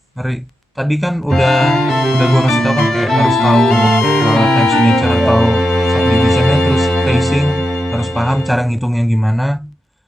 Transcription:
1.31 1.39 F2 medium
1.31 1.37 C4 medium
1.31 1.86 F5 medium
1.31 1.91 A5 medium
1.46 1.60 D4 soft
1.60 1.91 D3 medium
1.60 1.76 E4 medium
1.75 1.90 F4 medium
1.89 2.50 C3 medium
1.89 2.03 A4 medium
1.89 2.50 E5 medium
1.89 2.47 C6 medium
2.04 2.10 G4 soft
2.19 2.33 F4 medium
2.34 2.39 E4 medium
2.48 2.77 A#2 medium
2.48 2.56 D4 medium
2.48 3.08 D5 medium
2.48 2.56 D6 medium
2.77 2.86 A2 medium
2.77 2.93 E4 medium
2.77 2.86 C6 medium
2.93 3.08 F4 medium
3.09 3.39 C3 medium
3.09 3.26 A4 medium
3.09 3.72 E5 medium
3.09 3.73 A5 medium
3.24 3.41 E4 medium
3.39 3.70 A#2 medium
3.39 3.55 F4 medium
3.56 3.72 G4 medium
3.70 4.05 A2 medium
3.70 4.03 A4 medium
3.70 4.03 F5 medium
3.70 4.38 C6 medium
4.03 4.38 D3 medium
4.03 4.22 G4 medium
4.03 5.05 A#4 medium
4.20 4.37 F4 medium
4.36 4.70 C3 medium
4.36 4.71 E4 medium
4.36 5.06 G5 medium
4.70 5.05 A#2 medium
4.70 4.79 D4 medium
4.90 5.07 C4 medium
5.06 8.40 F2 medium
5.06 8.42 C4 medium
5.06 8.41 A4 medium
5.06 8.40 F5 medium

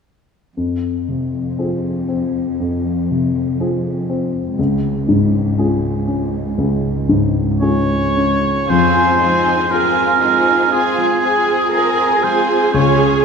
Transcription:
0.55 4.54 F2 soft
0.55 2.56 F2 soft
1.09 1.89 C3 soft
1.59 2.05 C4 soft
1.59 2.06 F4 soft
1.59 2.06 G#4 soft
2.08 2.89 C4 soft
2.60 4.54 F2 soft
3.11 3.89 C3 soft
3.60 4.05 C4 soft
3.60 4.05 F4 soft
3.60 4.05 G#4 soft
4.10 4.58 C4 soft
4.57 8.44 C#2 soft
4.57 6.53 C#2 soft
5.09 5.88 G#2 soft
5.58 6.03 C#4 soft
5.58 6.03 F4 soft
5.58 6.04 G#4 soft
6.07 6.87 C#4 soft
6.58 8.65 C#2 soft
7.09 7.94 G#2 soft
7.60 8.11 C#4 soft
7.60 8.12 F4 soft
7.60 8.12 G#4 soft
7.60 8.70 C#5 medium
8.17 8.70 C#4 soft
8.67 9.69 F2 soft
8.67 12.59 F3 soft
8.67 9.19 C4 soft
8.67 9.16 F4 soft
8.67 9.19 F4 soft
8.67 9.19 G#4 soft
8.67 9.72 C5 soft
8.67 9.19 G#5 soft
9.20 10.21 G#3 soft
9.20 9.70 C4 soft
9.20 9.70 D#4 soft
9.20 9.70 F4 soft
9.20 9.70 G#4 soft
9.20 9.70 G#5 soft
9.47 9.95 G#4 soft
9.70 10.19 C4 soft
9.70 12.70 C4 soft
9.70 10.21 F4 soft
9.70 10.20 F4 soft
9.70 12.71 F4 soft
9.70 10.21 G#4 soft
9.70 12.71 G#4 soft
9.70 10.71 A#4 soft
9.70 11.72 C5 soft
9.70 10.21 G#5 soft
9.97 11.47 G#4 soft
10.20 10.96 G#3 soft
10.20 10.69 C4 soft
10.20 10.71 D#4 soft
10.20 10.69 F4 soft
10.20 10.71 G#4 soft
10.20 10.71 G#5 soft
10.70 11.20 C4 soft
10.70 11.20 F4 soft
10.70 11.22 F4 soft
10.70 12.25 G#4 soft
10.70 11.22 G#4 soft
10.70 11.22 G#5 soft
10.97 12.22 G#3 soft
11.21 11.71 C4 soft
11.21 11.71 F4 soft
11.21 11.71 G#4 soft
11.21 11.72 G#4 soft
11.21 11.72 G#5 soft
11.72 12.22 C4 soft
11.72 12.21 F4 soft
11.72 12.23 G#4 soft
11.72 12.23 A#4 soft
11.72 12.78 C5 soft
11.72 12.23 G#5 soft
11.98 13.24 G#4 soft
12.23 13.23 G#3 soft
12.23 12.72 C4 soft
12.23 12.72 F4 soft
12.23 13.24 G#4 soft
12.23 12.73 G#4 soft
12.23 12.73 C5 soft
12.23 12.73 G#5 soft
12.73 13.24 C#2 soft
12.73 13.24 C#3 soft
12.73 13.23 C#4 soft
12.73 13.23 F4 soft
12.73 13.23 G#4 soft
12.73 13.23 C#5 soft
12.73 13.23 G#5 soft
12.98 13.24 C#4 soft

